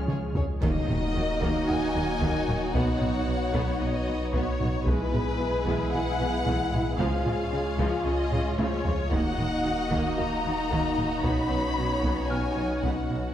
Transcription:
Already playing: sub bass C#2, cello section F3, french horn section G#3 C#4, analog synth pad G#3 C#4 G#4 C#5, viola section F4, violin section F6
0.08 double bass section C#2, synth pluck C#3, violin section G#4 C#5, taiko mid
0.34 double bass section C#2, synth pluck F3, violin section G#4 C#5, taiko low
0.61 sub bass D#1, double bass section D#2, synth pluck D#3, cello section D#3, french horn section F#3 D#4, analog synth pad A#3 D#4 F#4 A#4, viola section A#3 D#4, violin section F#4 D#5, taiko, impact
0.88 double bass section D#2, cello section D#3, viola section A#3, synth pluck D#4, felt piano D#4 D#5, taiko low-mid
1.15 double bass section D#2, cello section D#3, viola section F#3, synth pluck D#4
1.42 double bass section D#2, cello section D#3, synth pluck D#3, viola section A#3, taiko
1.68 double bass section D#2, cello section D#3, viola section A#3, synth pluck D#4, felt piano F#5, violin section G#5
1.94 double bass section D#2, cello section D#3, viola section F#3, synth pluck D#4
2.21 double bass section D#2, synth pluck D#3, cello section D#3, viola section A#3, taiko
2.48 double bass section D#2, cello section D#3, synth pluck F#3, viola section A#3, taiko low-mid
2.74 sub bass B1, double bass section B1, cello section B2, synth pluck B3, viola section B3, analog synth pad B3 C#5, violin section C#5 F#5, felt piano D#5, taiko
3.01 double bass section B1, cello section B2, viola section B3, synth pluck B4, taiko low-mid
3.27 double bass section B1, cello section B2, viola section F#3, synth pluck B4
3.54 double bass section B1, cello section B2, viola section B3, synth pluck B3, taiko
3.80 double bass section B1, cello section B2, viola section B3, synth pluck B4, violin section D#5
4.07 double bass section B1, cello section B2, viola section F#3, synth pluck B4
4.33 double bass section B1, cello section B2, viola section B3, synth pluck B3, violin section C#5, taiko
4.60 double bass section B1, cello section B2, viola section B3, synth pluck D#4, taiko low-mid
4.85 double bass section B1, cello section B2, synth pluck E3, french horn section G#3 E4, viola section G#3 E4, analog synth pad E4 G#4 B4, violin section G#4 B4, taiko
5.13 double bass section B1, cello section B2, viola section G#3, synth pluck E4, taiko low-mid
5.39 double bass section B1, cello section B2, viola section E3, synth pluck E4
5.66 double bass section B1, cello section B2, synth pluck E3, viola section G#3, taiko
5.92 double bass section B1, cello section B2, viola section G#3, synth pluck E4, violin section F#5
6.19 double bass section B1, cello section B2, viola section E3, synth pluck E4
6.45 double bass section B1, cello section B2, synth pluck E3, viola section G#3, taiko
6.72 double bass section B1, cello section B2, viola section G#3, synth pluck G#3, taiko low-mid
6.98 sub bass C#2, double bass section C#2, synth pluck C#3, cello section C#3, viola section F3 F4, analog synth pad G#3 F4 C#5, french horn section F4, violin section G#4 F5, taiko
7.25 double bass section C#2, cello section C#3, viola section F3, synth pluck C#4, taiko low-mid
7.52 double bass section C#2, viola section C#3, cello section C#3, synth pluck C#4
7.78 double bass section C#2, cello section C#3, synth pluck C#3, viola section F3, taiko
8.04 double bass section C#2, cello section C#3, viola section F3, synth pluck C#4, violin section D#5
8.31 double bass section C#2, cello section C#3, viola section C#3, synth pluck C#4, taiko low-mid
8.58 double bass section C#2, cello section C#3, synth pluck C#3, viola section F3, violin section C#5, taiko high
8.85 double bass section C#2, cello section C#3, viola section F3, synth pluck F3, taiko low
9.10 sub bass D#1, double bass section D#2, cello section D#3, synth pluck D#3, french horn section A#3 D#4, viola section A#3 D#4, analog synth pad A#3 D#4 F#4 D#5, violin section F#4 D#5 F#5, taiko
9.37 double bass section D#2, cello section D#3, viola section A#3, synth pluck D#4, taiko low-mid
9.64 double bass section D#2, cello section D#3, viola section F#3, synth pluck D#4
9.91 double bass section D#2, cello section D#3, synth pluck D#3, viola section A#3, taiko
10.17 double bass section D#2, cello section D#3, viola section A#3, synth pluck D#4, felt piano F#4 F5, violin section A#5
10.44 double bass section D#2, cello section D#3, viola section F#3, synth pluck D#4
10.71 double bass section D#2, cello section D#3, synth pluck D#3, viola section A#3, taiko
10.97 double bass section D#2, cello section D#3, synth pluck F#3, viola section A#3, taiko low-mid
11.23 double bass section B1, sub bass B1, cello section B2, analog synth pad B3 C#5, synth pluck B3, viola section B3, french horn section C#4, violin section C#5 B5, taiko
11.50 double bass section B1, cello section B2, viola section B3, synth pluck B4
11.77 double bass section B1, cello section B2, viola section F#3, synth pluck B4
12.03 double bass section B1, cello section B2, viola section B3, synth pluck B3, taiko
12.30 double bass section B1, cello section B2, viola section B3, synth pluck B4, violin section G#5, felt piano F6
12.56 double bass section B1, cello section B2, viola section F#3, synth pluck B4
12.82 double bass section B1, cello section B2, viola section B3, synth pluck B3, violin section F#5, taiko
13.09 double bass section B1, cello section B2, viola section B3, synth pluck D#4

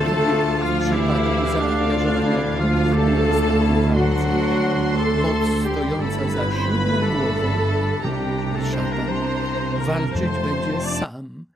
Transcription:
Already playing: tuba D2, cello section D2, double bass section D2, harp D3 A3 F4 A4, french horn section A3, clarinet F4, viola section A4, oboe A4, violin section F5 A5, flute section A5
0.28 harp D4
0.60 french horn section F3, viola section F4, oboe F4, harp D5, violin section F5, flute section F5
0.92 french horn section E3, viola section E4, oboe E4, clarinet G4, harp A4, violin section E5, flute section E5
1.26 harp D5
1.59 french horn section D3, viola section D4, oboe D4, harp A4, violin section D5, flute section D5
1.92 harp A3, clarinet F4
2.26 harp D4, clarinet E4
2.59 french horn section F3, clarinet D4, oboe F4, viola section F4, harp D5, violin section F5, flute section F5
2.93 french horn section A3, clarinet G4, harp A4, oboe A4, viola section A4, violin section A5, flute section A5
3.27 clarinet F4, harp D5
3.61 clarinet E4, harp A4
3.95 harp D3, french horn section F#3, clarinet D4, oboe F#4, viola section F#4, flute section F#5, violin section F#5 C6
4.30 harp C4
4.63 harp D4
4.97 french horn section A3, viola section A4, oboe A4, harp D5, violin section A5, flute section A5
5.31 harp C5
5.64 french horn section G3, oboe G4, viola section G4, harp D5, violin section G5, flute section G5
6.00 double bass section G1, tuba G1, cello section G2, harp G2, french horn section A3, clarinet E4, oboe A4, viola section A4, flute section A5, violin section A5 B5
6.35 harp B3, french horn section B3, oboe B4, viola section B4, flute section B5, violin section B5
6.52 french horn section C4, oboe C5, viola section C5, violin section C6, flute section C6
6.69 french horn section B3, harp F4, oboe B4, viola section B4, violin section B5, flute section B5
7.02 french horn section A3, clarinet D4, oboe A4, viola section A4, harp D5, violin section A5
7.07 flute section A5
7.39 harp B4
7.72 harp D5
8.03 double bass section C2, tuba C2, cello section C3, harp C3, timpani C3, french horn section G3, viola section G4, oboe G4, violin section G5 A#5, flute section G5
8.38 harp C4
8.53 french horn section A3, oboe A4, viola section A4, violin section A5, flute section A5
8.72 french horn section C4, harp E4, oboe C5, viola section C5, violin section C6, flute section C6
8.90 french horn section A#3, oboe A#4, viola section A#4, violin section A#5, flute section A#5
9.07 french horn section C4, harp A#4, viola section C5, oboe C5, violin section C6, flute section C6
9.43 harp C5
9.79 french horn section A#3, viola section A#4, harp A#4, oboe A#4, violin section A#5, flute section A#5
10.13 tuba F1, double bass section F1, cello section F2, harp F2, timpani F2, clarinet A3, french horn section C4, viola section C5, oboe C5, violin section A5 C6, flute section C6
10.50 harp C4
10.82 french horn section D4, harp F4, viola section D5, oboe D5, violin section D6, flute section D6

